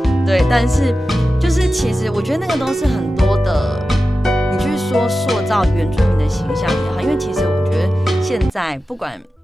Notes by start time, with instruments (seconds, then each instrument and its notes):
Already playing: nylon-string guitar E3 E4, upright piano E4 G4 B4 C5
0.04 upright bass F#2, nylon-string guitar C4, kick, closed hi-hat
0.39 upright bass B1, nylon-string guitar B2, upright piano D#4 F#4 B4, kick, closed hi-hat
0.73 upright bass F#2, nylon-string guitar D#3, closed hi-hat
1.08 upright bass B1, nylon-string guitar A3, cross-stick, closed hi-hat
1.44 nylon-string guitar E4, closed hi-hat
1.61 nylon-string guitar F#4
1.78 nylon-string guitar F#2, upright bass B2, closed hi-hat
2.14 nylon-string guitar A3, closed hi-hat
2.49 nylon-string guitar E4, cross-stick, closed hi-hat
2.67 nylon-string guitar F#4
2.84 upright bass A1, nylon-string guitar C4, kick, closed hi-hat
3.18 upright bass G1, nylon-string guitar G2, upright piano F#4 B4 D5, kick, closed hi-hat
3.54 upright bass D2, nylon-string guitar D3, closed hi-hat
3.89 upright bass G1, nylon-string guitar B3, cross-stick, closed hi-hat
4.24 nylon-string guitar F#4, upright piano B4 D5 F#5, closed hi-hat
4.58 nylon-string guitar G2, upright bass G2, closed hi-hat
4.94 nylon-string guitar B3, upright piano B4 E5, closed hi-hat
5.28 nylon-string guitar F#4, cross-stick, closed hi-hat
5.63 upright bass G1, nylon-string guitar D4, kick, closed hi-hat
5.97 upright bass F#1, nylon-string guitar F#2, upright piano A4 C5, kick, closed hi-hat
6.32 upright bass A1, nylon-string guitar D3, closed hi-hat
6.49 upright piano B4
6.67 upright bass F#1, nylon-string guitar A3, upright piano A4 C5, cross-stick, closed hi-hat
7.02 nylon-string guitar F#4, closed hi-hat
7.36 nylon-string guitar F#2, upright bass F#2, upright piano A4 D5, closed hi-hat
7.72 nylon-string guitar A3, closed hi-hat
8.06 nylon-string guitar F#4, cross-stick, closed hi-hat
8.41 upright bass G1, nylon-string guitar C4, kick, closed hi-hat